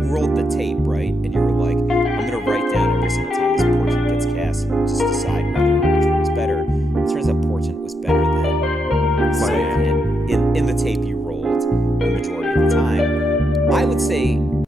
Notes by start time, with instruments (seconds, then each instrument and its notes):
Already playing: fingered electric bass D2, reed electric piano A#3 D4 F4 G4
0.21 reed electric piano A#3 D4 F4 G4
0.78 fingered electric bass D2
1.06 fingered electric bass G#1
1.34 fingered electric bass A#1, reed electric piano C4 D4 F4 G#4
1.90 clean electric guitar F4
2.05 clean electric guitar G4
2.19 fingered electric bass G#1, clean electric guitar G#4
2.46 reed electric piano C4 D4 F4 G#4, clean electric guitar C5
2.74 fingered electric bass A#1, clean electric guitar A#4
3.03 clean electric guitar G#4
3.30 clean electric guitar G4
3.57 fingered electric bass A#1, reed electric piano C4 D4 F4 G#4, clean electric guitar F4
3.87 clean electric guitar D4
4.43 fingered electric bass G#1
4.70 reed electric piano C4 D4 F4 G#4
5.00 clean electric guitar A#4
5.15 clean electric guitar G#4
5.28 fingered electric bass G#1
5.55 fingered electric bass D2, clean electric guitar F4
5.83 fingered electric bass D#2, reed electric piano A#3 D4 F4 G4, clean electric guitar G4
6.68 fingered electric bass D2
6.95 reed electric piano A#3 D4 F4 G4
7.24 fingered electric bass D#2
8.07 fingered electric bass D#2, reed electric piano A#3 D4 F4 G4, clean electric guitar A#4
8.44 clean electric guitar D5
8.63 clean electric guitar C5
8.91 fingered electric bass D2, clean electric guitar A#4
9.18 reed electric piano A#3 D4 F4 G4, clean electric guitar G4
9.47 clean electric guitar A#4
9.76 fingered electric bass D2
10.04 fingered electric bass G#1
10.31 fingered electric bass A#1, reed electric piano C4 D4 F4 G#4
11.16 fingered electric bass G#1
11.43 reed electric piano C4 D4 F4 G#4
11.72 fingered electric bass A#1
12.01 clean electric guitar A#4
12.14 clean electric guitar G#4
12.43 clean electric guitar G4
12.55 fingered electric bass D#2, reed electric piano A#3 D4 F4 G4
12.71 clean electric guitar A#4
12.99 clean electric guitar D5
13.40 fingered electric bass D2
13.67 reed electric piano A#3 D4 F4 G4
14.24 fingered electric bass D2
14.52 fingered electric bass D2